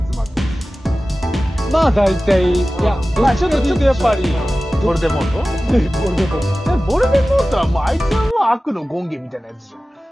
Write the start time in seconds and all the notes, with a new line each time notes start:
Already playing: G1
0.13 E1, open hi-hat
0.26 closed hi-hat
0.37 kick, snare, closed hi-hat
0.50 snare
0.61 open hi-hat
0.74 closed hi-hat
0.85 A1 E4 G4 A4 C#5 E5, kick, closed hi-hat, tambourine
0.98 tambourine
1.10 G1, open hi-hat, tambourine
1.23 E2 E4 G4 A4 E5, closed hi-hat, tambourine
1.34 kick, snare, closed hi-hat, tambourine
1.47 tambourine
1.58 A1 E4 G4 A4 C#5, open hi-hat, tambourine
1.71 closed hi-hat, tambourine
1.82 kick, closed hi-hat, tambourine
1.95 tambourine
2.06 A1 E4 G4 A4 C#5, open hi-hat, tambourine
2.19 closed hi-hat, tambourine
2.30 kick, snare, closed hi-hat, tambourine
2.43 D4 F#4 A4 B4, tambourine
2.55 B1, open hi-hat, tambourine
2.68 closed hi-hat, tambourine
2.79 B1 D4 F#4 A4 B4, kick, closed hi-hat, tambourine
2.92 tambourine
3.02 A1, open hi-hat, tambourine
3.16 F#1 D4 F#4 A4 C#5, closed hi-hat, tambourine
3.27 kick, snare, closed hi-hat, tambourine
3.40 tambourine
3.52 B1 D4 F#4 A4 B4, snare, open hi-hat, tambourine
3.65 closed hi-hat, tambourine
3.76 kick, closed hi-hat, tambourine
3.89 tambourine
3.99 B1 D4 F#4 A4 B4, open hi-hat, tambourine
4.13 closed hi-hat, tambourine
4.24 kick, snare, closed hi-hat, tambourine
4.37 D4 F#4 A4 B4, snare, tambourine
4.48 F#1, open hi-hat, tambourine
4.61 closed hi-hat, tambourine
4.73 A1 E4 G4 A4 C#5, kick, closed hi-hat, tambourine
4.85 tambourine
4.96 G1, open hi-hat, tambourine
5.09 E2 E4 G4 A4 E5, closed hi-hat, tambourine
5.20 kick, snare, closed hi-hat, tambourine
5.34 tambourine
5.45 A1 E4 G4 A4 C#5, open hi-hat, tambourine
5.58 closed hi-hat, tambourine
5.68 kick, closed hi-hat, tambourine
5.83 tambourine
5.94 A1 E4 G4 A4 C#5, open hi-hat, tambourine
6.07 closed hi-hat, tambourine
6.18 kick, snare, closed hi-hat, tambourine
6.31 E4 G4 B4 D5, tambourine
6.42 G2, open hi-hat, tambourine
6.55 closed hi-hat, tambourine
6.65 G1 E4 G4 B4 D5, kick, closed hi-hat, tambourine
6.79 tambourine
6.90 E1, open hi-hat, tambourine
7.03 D2 E4 G4 B4 E5, closed hi-hat, tambourine
7.14 kick, snare, closed hi-hat, tambourine
7.27 open hi-hat, tambourine
7.39 G1 E4 G4 B4 D5, snare, open hi-hat, tambourine
7.51 closed hi-hat, tambourine
7.63 kick, closed hi-hat, tambourine
7.76 tambourine
7.87 D2, open hi-hat, tambourine
8.00 E1 E4 G4 B4 D5, closed hi-hat, tambourine
8.11 kick, snare, closed hi-hat, tambourine
8.24 G1, snare, tambourine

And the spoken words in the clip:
つまるとこまあ、大体、いろ。やう、んどっちかというと、やっぱり、まあちょっと違ううんボルデモート？ボルデモート。ボルデモートはもう、あいつはもう悪の権限みたいなやつじゃん。